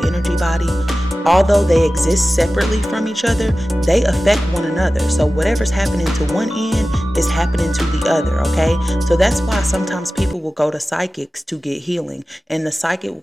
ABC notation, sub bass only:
X:1
M:4/4
L:1/8
Q:"Swing 16ths" 1/4=139
K:Bm
V:1 name="Sub bass" clef=bass
B,,,4- B,,, z C,, D,, | B,,,4- B,,, z2 A,,, | B,,,4- B,,, z C,, D,, | B,,,4- B,,, z2 A,,, |
B,,,4- B,,, z C,, D,, | B,,,4- B,,, z2 A,,, |]